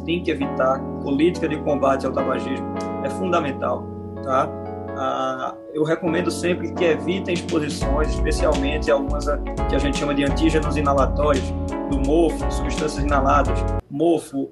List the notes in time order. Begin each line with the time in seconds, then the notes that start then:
Already playing: E2 G#3 C#4 D4 F#4
0.41 E2 G#3 C#4 D4 F#4
1.35 D4 B4
1.48 B3 G#4
1.70 F#4
2.05 G#3 E4
2.17 F#2 A3 C#4 E4 G#4
2.74 F#2 A3 C#4 E4 G#4
4.17 E4 C#5
4.30 G#4 E5
4.66 A4 F#5
4.88 E4 C#5
6.06 F#2 A#3 D4 E4 A4
6.75 F#2 A#3 D4 E4 F#4
7.36 snare
7.49 snare
7.71 snare
7.81 B1 A3 B3 C#4 E4 F#4, kick, closed hi-hat
8.04 closed hi-hat
8.16 muted clean electric guitar stroke, kick, closed hi-hat
8.38 A3 C#4 E4 A4
8.52 finger snap, snare, closed hi-hat
8.86 E4, muted fingered electric bass stroke, closed hi-hat
9.08 A1, kick, closed hi-hat
9.22 closed hi-hat
9.47 C#4
9.57 C#2 A3 C#4 E4 G#4, muted clean electric guitar stroke, kick, closed hi-hat
9.82 B3
9.93 finger snap, muted clean electric guitar stroke, snare, closed hi-hat
10.26 E2 F#3 G#3 C#4 D4, kick, snare, closed hi-hat
10.31 B3 F#4
10.53 C#4
10.63 E2 E4, closed hi-hat
10.85 closed hi-hat
10.98 muted clean electric guitar stroke, kick, closed hi-hat
11.23 D4
11.34 finger snap, snare, closed hi-hat
11.68 G#3 C#4 D4 E4, muted fingered electric bass stroke, closed hi-hat
11.90 C#2, kick, closed hi-hat
12.04 closed hi-hat
12.30 C#4
12.39 B1 G#3 C#4 D4 F#4, muted clean electric guitar stroke, kick, closed hi-hat
12.65 B3
12.76 finger snap, muted clean electric guitar stroke, snare, closed hi-hat
12.98 D2, kick
13.09 F2, kick, snare, closed hi-hat
13.14 B3
13.33 C#4, kick
13.45 F#2 A3 C#4 E4 F#4 G#4 A4, kick, closed hi-hat
13.68 closed hi-hat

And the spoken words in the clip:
tem que evitar. Política de combate ao tabagismo é fundamental, tá? Ah, eu recomendo sempre que evitem exposições, especialmente algumas que a gente chama de antígenos inalatórios, do mofo, substâncias inaladas, mofo,